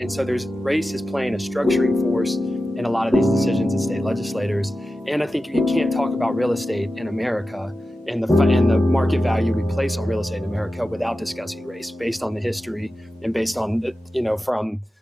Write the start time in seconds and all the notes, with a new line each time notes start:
Already playing: G2 G3 A#3 C#4 F4
1.64 A#3 C4 F4 G4
3.12 C3 G3 A#3 C#4 E4
5.54 A#3 C4 E4
8.29 F2 F3 G#3 D#4 G4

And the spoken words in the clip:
And so there's race is playing a structuring force in a lot of these decisions as state legislators. And i think you can't talk about real estate in america and the and the market value we place on real estate in america without discussing race based on the history and based on the, you know from